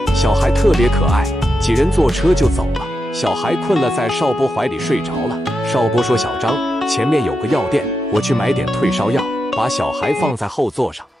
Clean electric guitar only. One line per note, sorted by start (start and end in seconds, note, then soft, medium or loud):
0.07 0.74 A4 medium
0.75 1.42 G#4 medium
1.42 2.39 A4 medium
2.76 3.23 B4 medium
3.27 3.76 G#4 medium
3.76 4.09 F#4 medium
4.09 5.07 G#4 medium
5.47 5.97 A4 medium
5.98 6.48 F#4 medium
6.48 6.81 E4 medium
6.81 7.78 F#4 medium
8.17 8.67 D5 medium
8.68 9.14 C#5 medium
9.19 9.49 B4 medium
9.53 10.03 C#5 medium
10.03 10.33 G#4 medium